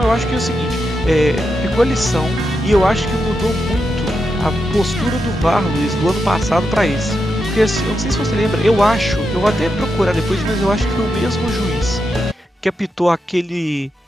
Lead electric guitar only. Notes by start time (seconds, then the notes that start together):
0.05 A4
1.07 B4
1.40 C#5
1.73 A4
2.07 F#4
2.75 A4
3.76 B4
4.10 F#4
5.43 A4
6.42 B4
6.75 C#5
7.09 A4
7.42 G4
7.78 F#4
8.10 A4
8.63 G4
8.77 C#5
9.30 B4
9.44 B4
9.78 A4
10.82 A4
11.82 B4
12.14 C#5